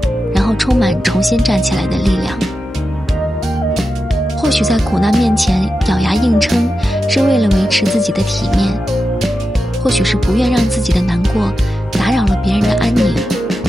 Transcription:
Already playing: A#2 G#3 C4 D4 F4 G#4 C5
0.02 A#1 D4 C5, kick, closed hi-hat
0.23 A#4
0.36 G#1 G#2 C4 D#4 G4 A#4, kick, closed hi-hat
0.70 G#1 C4 C5, kick, closed hi-hat
0.92 D#5
1.05 A#1 D#4, snare, closed hi-hat
1.39 C2 C4, kick, closed hi-hat
1.58 closed hi-hat
1.72 G3 C4 D#4 G4 C5, closed hi-hat
2.06 C4 D#4 G4 A#4, kick, closed hi-hat
2.27 snare
2.40 G3, snare, closed hi-hat
2.75 D2 D#4, closed hi-hat
3.07 D#2 D3 F4 G4 A#4 D#5, kick, closed hi-hat
3.42 D#2 A#3 G5, closed hi-hat, tambourine
3.61 D#5
3.76 C2 F5, snare, closed hi-hat, tambourine
3.95 closed hi-hat
4.10 D2 A#3 D#5, kick, closed hi-hat, tambourine
4.29 F5, closed hi-hat
4.43 D2 G3 D4 F4 G4 C5 D#5, closed hi-hat, tambourine
4.76 D#2 A#3 D4 F4 G4 G5, kick, closed hi-hat, tambourine
4.81 C5
5.13 D#2 G3, snare, closed hi-hat, tambourine
5.47 D2 D4 F5, kick, closed hi-hat, tambourine
5.79 D#2 D#3 D4 F4 G4 A#4 G5, kick, closed hi-hat
6.13 D#2 A#3 F5, closed hi-hat, tambourine
6.32 D5
6.48 F2 D4 F5, closed hi-hat, tambourine
6.52 snare
6.83 G2 A#3 D#5, kick, closed hi-hat, tambourine
7.01 D#5, closed hi-hat
7.16 G3 D4 F4 G4 C5 D5, closed hi-hat, tambourine
7.50 A#3 D4 F4 G4 A#4 D#5, kick, closed hi-hat, tambourine
7.69 C5, snare
7.85 G3 D5, snare, closed hi-hat, tambourine
8.19 G#1 D4 A#4, open hi-hat, tambourine
8.37 F5
8.51 A#1 A#2 D4 F4 G#4 C5, kick, closed hi-hat, tambourine
8.87 A#1 C4 C5, closed hi-hat, tambourine
9.21 G#1 C4 D5, snare, closed hi-hat, tambourine
9.40 D4, closed hi-hat
9.54 A#1 C4 A#4, kick, closed hi-hat, tambourine
9.73 C5, closed hi-hat
9.88 A#1 G#3 D4 F4 G#4 C5, closed hi-hat, tambourine
10.08 G#4
10.22 C2 C4 D4 F4 G#4 A#4 C5, kick, closed hi-hat, tambourine
10.43 C5, snare
10.57 C2 G#3, snare, closed hi-hat, tambourine
10.90 A#1 D4, kick, closed hi-hat, tambourine
11.24 G#1 G#2 D#4 G4 A#4 C5, kick, closed hi-hat, tambourine
11.58 G#1 C4, kick, closed hi-hat, tambourine
11.93 A#1 D#4, snare, closed hi-hat, tambourine
11.97 G5
12.12 closed hi-hat
12.27 C2 C4 F5, kick, closed hi-hat
12.48 F5
12.61 A#1 A#2 D#4 F4 G#4 C5 D#5, snare, tambourine
12.82 snare
12.95 C4 D#4 F4 G#4 A#4 C5, snare, tambourine
13.04 C5
13.16 C5, snare
13.30 G#3 A#4, snare, tambourine
13.50 snare
13.64 D2 D#4, tambourine

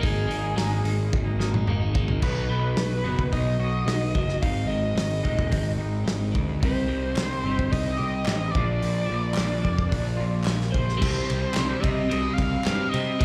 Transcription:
0.01 G#1 G#2 D#3 G#3 A#3 D#4 G#4, kick, open hi-hat
0.29 G#1 D#3 G#3 A#3 D#4, open hi-hat
0.43 G#3 A#3 D#4
0.56 G#1 G#2 D#3 G#3 A#3 D#4, snare, open hi-hat
0.69 G#3 A#3 D#4
0.83 G#1 D#3 G#3 A#3 D#4, muted overdriven electric guitar stroke, open hi-hat
0.97 G#3 A#3 D#4
1.13 G#1, kick, high tom
1.24 G#3 A#3 D#4
1.38 D#3 G#3 A#3 D#4, snare
1.53 G#3 A#3 D#4, mid tom
1.67 G#1 G#2 D#3 G#3 A#3 D#4, mid tom
1.80 G#3 A#3 D#4
1.93 D#3 G#3 A#3 D#4, kick
2.07 G#3 A#3 D#4, floor tom
2.20 B1 B2 F#3 B3 D#4 F#4 B4, kick, crash
2.49 B1 F#3
2.77 B1 F#3, snare, open hi-hat
3.04 F#1 B2 F#3 B3 D#4 F#4
3.19 kick
3.32 B1 D#4 D#5, kick, open hi-hat
3.59 B1 F#4
3.86 B1 B3, snare, open hi-hat
4.15 F#1 F#3, kick
4.29 snare
4.42 G#1 G#2 D#3 G#3 C4 D#4 F5, kick, open hi-hat
4.67 G#1 D#3 D#5
4.95 G#1 D#3, snare, open hi-hat
5.23 D#1 G#2 D#3 G#3 C4 D#4, kick
5.39 kick
5.51 G#1 C4, kick, open hi-hat
5.78 G#1 D#4
6.04 G#1 G#3, snare, open hi-hat
6.32 D2 D#3, kick
6.62 C2 C3 G3 C4 D#4 G4 C5, kick, open hi-hat
6.88 C2 G3
7.16 C2 G3, snare, clap, open hi-hat
7.44 G1 G3 C4 D#4 G4
7.48 C3
7.59 kick
7.70 C2 D#4 D#5, kick, open hi-hat
7.97 C2 G4
8.25 A1 C4, snare, clap, open hi-hat
8.51 D5
8.55 A#1 A#2 F3 A#3 D4 F4, kick
8.79 A#1 A#2, open hi-hat
9.06 A#1 F3
9.34 A#1 A#2 F3, snare, clap, open hi-hat
9.38 F3 A#3 D4 F4
9.62 F1 A#3, kick
9.78 kick
9.89 A#1 D4, kick, open hi-hat
10.17 A#1 F4
10.44 A#1 A#3, snare, clap, open hi-hat
10.61 snare
10.71 F3 C5, kick
10.75 A#1
10.89 snare
10.97 C3 G3
11.01 C2 G3 C4, kick, crash
11.30 C2, ride
11.52 C3 G3, clap
11.56 C2 C3 G3 C4, snare, ride
11.80 C3 C4 D#5, kick, ride
11.84 C3 G3 C4
12.10 C2 C3 G3 C4, ride
12.33 F5
12.38 C2, kick, ride
12.61 F5, clap
12.65 G2 C3 G3 C4, snare, ride
12.89 C3 D#5
12.94 C3 G3 C4, ride
13.20 C2 C3 G3 C4, kick, ride

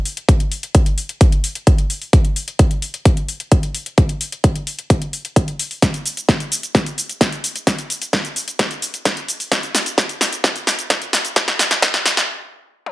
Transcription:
0.05 open hi-hat
0.17 closed hi-hat
0.29 kick, closed hi-hat
0.40 closed hi-hat
0.52 open hi-hat
0.63 closed hi-hat
0.75 kick, closed hi-hat
0.86 closed hi-hat
0.98 open hi-hat
1.09 closed hi-hat
1.21 kick, closed hi-hat
1.32 closed hi-hat
1.44 open hi-hat
1.55 closed hi-hat
1.67 kick, closed hi-hat
1.78 closed hi-hat
1.90 open hi-hat
2.02 open hi-hat
2.13 kick, closed hi-hat
2.25 closed hi-hat
2.36 open hi-hat
2.48 closed hi-hat
2.59 kick, closed hi-hat
2.71 closed hi-hat
2.82 open hi-hat
2.94 closed hi-hat
3.05 kick, closed hi-hat
3.17 closed hi-hat
3.29 open hi-hat
3.40 closed hi-hat
3.52 kick, closed hi-hat
3.63 closed hi-hat
3.75 open hi-hat
3.86 closed hi-hat
3.98 kick, closed hi-hat
4.09 closed hi-hat
4.21 open hi-hat
4.32 closed hi-hat
4.44 kick, closed hi-hat
4.56 closed hi-hat
4.67 open hi-hat
4.79 closed hi-hat
4.90 kick, closed hi-hat
5.02 closed hi-hat
5.13 open hi-hat
5.25 closed hi-hat
5.36 kick, closed hi-hat
5.48 closed hi-hat
5.59 open hi-hat
5.71 open hi-hat
5.82 kick, snare, closed hi-hat, shaker
5.94 closed hi-hat, shaker
6.06 open hi-hat, shaker
6.17 closed hi-hat, shaker
6.29 kick, snare, closed hi-hat, shaker
6.40 closed hi-hat, shaker
6.52 open hi-hat, shaker
6.63 closed hi-hat, shaker
6.75 kick, snare, closed hi-hat, shaker
6.86 closed hi-hat, shaker
6.98 open hi-hat, shaker
7.09 closed hi-hat, shaker
7.21 kick, snare, closed hi-hat, shaker
7.32 closed hi-hat, shaker
7.44 open hi-hat, shaker
7.56 closed hi-hat, shaker
7.67 kick, snare, closed hi-hat, shaker
7.79 closed hi-hat, shaker
7.90 open hi-hat, shaker
8.02 closed hi-hat, shaker
8.13 kick, snare, closed hi-hat, shaker
8.25 closed hi-hat, shaker
8.36 open hi-hat, shaker
8.48 closed hi-hat, shaker
8.59 kick, snare, closed hi-hat, shaker
8.71 closed hi-hat, shaker
8.82 open hi-hat, shaker
8.94 closed hi-hat, shaker
9.05 kick, snare, closed hi-hat, shaker
9.17 closed hi-hat, shaker
9.28 open hi-hat, shaker
9.40 open hi-hat, shaker
9.52 kick, snare, closed hi-hat, shaker
9.63 closed hi-hat, shaker
9.75 snare, open hi-hat, shaker
9.86 closed hi-hat, shaker
9.98 kick, snare, closed hi-hat, shaker
10.09 closed hi-hat, shaker
10.21 snare, open hi-hat, shaker
10.33 closed hi-hat, shaker
10.44 kick, snare, closed hi-hat, shaker
10.56 closed hi-hat, shaker
10.67 snare, open hi-hat, shaker
10.79 closed hi-hat, shaker
10.90 kick, snare, closed hi-hat, shaker
11.02 closed hi-hat, shaker
11.13 snare, open hi-hat, shaker
11.25 closed hi-hat, shaker
11.36 kick, snare, closed hi-hat, shaker
11.48 snare, closed hi-hat, shaker
11.59 snare, open hi-hat, shaker
11.71 snare, closed hi-hat, shaker
11.82 kick, snare, closed hi-hat, shaker
11.94 snare, closed hi-hat, shaker
12.06 snare, open hi-hat, shaker
12.17 snare, closed hi-hat, shaker
12.86 high tom

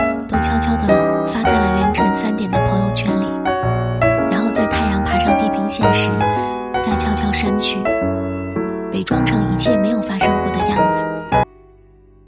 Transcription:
Already playing: G#3 A#3 C#4
0.33 D#2
0.88 E3 G3 C#4 D#4 G4 D#5
1.43 D#2 F#4 A#4 C#5 F#5
1.82 G#4 G#5
1.97 F#3 C#4 D#4 A#4 F#5 A#5
2.53 A#1 G#4 C#5 G#5
3.07 F#3 C#4 D#4
3.45 F#4 C#5 F#5
3.63 A#1
4.02 E4 C#5 E5
4.17 G#3 A#3 C#4
4.56 D#4 G4 A#4 D#5
4.72 D#2
5.11 F4 F5
5.26 G3 C#4 D#4 G4 C#5 G5
5.81 G#2 G#3 A#4 D#5 F#5 A#5
6.21 G#4 B4 G#5
6.35 G#3 B3 F#4
6.74 F#4 B4 F#5
6.91 D#2
7.45 G#3 B3 F#4
7.85 E4 A4 C#5 E5
8.01 F#2
8.55 F#3 A3 E4
9.11 B1 D#3
9.66 A3 B3 D#4 A4 D#5
10.21 E2 G#3 F#4 B4 D#5 F#5
10.60 G#4 G#5
10.76 E3 G#3 D#4 A#4 D#5 A#5
11.32 B1 G#4 B4 D#5 G#5

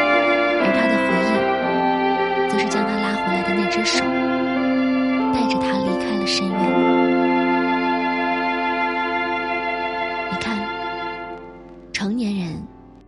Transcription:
Already playing: D2 F4 D5 F5
0.13 F4 A#4
0.59 C2 E4 C5 E5
1.09 G4 A#4
1.34 G4 G5
1.59 F2 G4 A4 G5
2.16 C4
2.71 F4 A4 F5
3.31 F4 A#4
3.93 C3 C5
4.55 C4 D5
5.19 A4 C5
5.87 F4 D5
6.52 F2 F4 A4 F5
6.60 F3
6.67 C4
6.74 F4
6.81 A4
6.88 F5

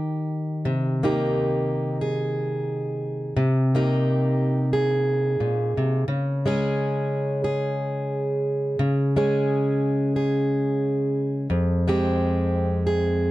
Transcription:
Already playing: D#3 D#4 G4
0.65 C3
1.03 A#3 D#4 G4
2.01 G#4
3.36 C3
3.75 A#3 D#4 G4
4.73 G#4
5.40 A#2
5.77 C3
6.08 C#3
6.46 G#3 C#4 G#4
7.44 G#4
8.79 C#3
9.16 G#3 C#4 G#4
10.16 G#4
11.50 F2
11.88 G#3 C4 G4
12.87 G#4

